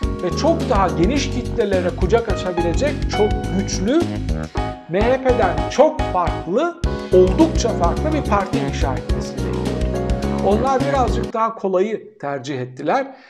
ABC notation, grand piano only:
X:1
M:4/4
L:1/16
Q:"Swing 16ths" 1/4=106
K:Abdor
V:1 name="Grand piano"
d'6 z8 z2 | e2 a4 g8- g2 | [ega] z2 [ega] z [ega] [ega] [ega] z2 [ega] z [ega] z3 | z16 |
z16 |]